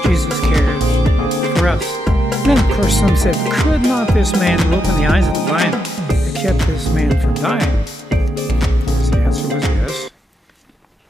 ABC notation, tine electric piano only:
X:1
M:4/4
L:1/16
Q:1/4=119
K:Bbmix
V:1 name="Tine electric piano"
[D,B,CA]3 [D,B,CA]3 [D,B,CA]3 [D,B,CA]3 [D,B,CA] z3 | [C,A,B,g]3 [C,A,B,g]3 [C,A,B,g]3 [C,A,B,g]3 [C,A,B,G] z3 | [F,A,Eg]3 [F,A,Eg]3 [F,A,Eg]3 [F,A,Eg]3 [F,A,EG] z3 | [D,B,CA]3 [D,B,CA]3 [D,B,CA]3 [D,B,CA]3 [D,B,CA] z3 |
[D,B,CA]3 [D,B,CA]3 [D,B,CA]3 [D,B,CA]3 [D,B,CA] z3 |]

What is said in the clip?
Jesus cares for us. And then, of course, some said, Could not this man who opened the eyes of the blind have kept this man from dying? Of course, the answer was yes.